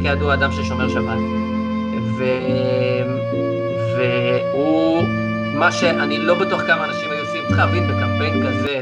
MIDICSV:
0, 0, Header, 1, 4, 480
1, 0, Start_track
1, 0, Key_signature, -1, "major"
1, 0, Tempo, 837989
1, 1416, Time_signature, 3, 2, 24, 8
1, 4964, End_track
2, 0, Start_track
2, 0, Title_t, "Violin"
2, 0, Program_c, 0, 40
2, 0, Note_on_c, 0, 72, 36
2, 1394, Note_off_c, 0, 72, 0
2, 1417, Note_on_c, 0, 73, 41
2, 2831, Note_off_c, 0, 73, 0
2, 2857, Note_on_c, 0, 74, 41
2, 4964, Note_off_c, 0, 74, 0
2, 4964, End_track
3, 0, Start_track
3, 0, Title_t, "Felt piano"
3, 0, Program_c, 1, 0
3, 0, Note_on_c, 1, 41, 36
3, 76, Control_c, 1, 64, 127
3, 441, Note_off_c, 1, 41, 0
3, 457, Note_on_c, 1, 60, 25
3, 461, Note_on_c, 1, 65, 25
3, 461, Note_on_c, 1, 69, 28
3, 1394, Note_off_c, 1, 60, 0
3, 1396, Note_off_c, 1, 65, 0
3, 1396, Note_off_c, 1, 69, 0
3, 1419, Note_on_c, 1, 46, 34
3, 1427, Control_c, 1, 64, 0
3, 1518, Control_c, 1, 64, 127
3, 1884, Note_off_c, 1, 46, 0
3, 1900, Note_on_c, 1, 61, 30
3, 1903, Note_on_c, 1, 65, 29
3, 1906, Note_on_c, 1, 70, 30
3, 2832, Note_off_c, 1, 61, 0
3, 2833, Note_off_c, 1, 65, 0
3, 2835, Note_off_c, 1, 70, 0
3, 2857, Note_on_c, 1, 45, 41
3, 2863, Control_c, 1, 64, 0
3, 2947, Control_c, 1, 64, 127
3, 3321, Note_off_c, 1, 45, 0
3, 3333, Note_on_c, 1, 57, 31
3, 3336, Note_on_c, 1, 62, 30
3, 3339, Note_on_c, 1, 65, 35
3, 4271, Note_off_c, 1, 57, 0
3, 4273, Note_off_c, 1, 62, 0
3, 4274, Note_off_c, 1, 65, 0
3, 4292, Note_on_c, 1, 43, 44
3, 4305, Control_c, 1, 64, 0
3, 4411, Control_c, 1, 64, 127
3, 4756, Note_off_c, 1, 43, 0
3, 4773, Note_on_c, 1, 58, 36
3, 4775, Note_on_c, 1, 62, 33
3, 4777, Note_on_c, 1, 67, 39
3, 4964, Note_off_c, 1, 58, 0
3, 4964, Note_off_c, 1, 62, 0
3, 4964, Note_off_c, 1, 67, 0
3, 4964, End_track
4, 0, Start_track
4, 0, Title_t, "Cello"
4, 0, Program_c, 2, 42
4, 0, Note_on_c, 2, 57, 35
4, 1392, Note_off_c, 2, 57, 0
4, 1407, Note_on_c, 2, 53, 35
4, 4266, Note_off_c, 2, 53, 0
4, 4295, Note_on_c, 2, 58, 45
4, 4964, Note_off_c, 2, 58, 0
4, 4964, End_track
0, 0, End_of_file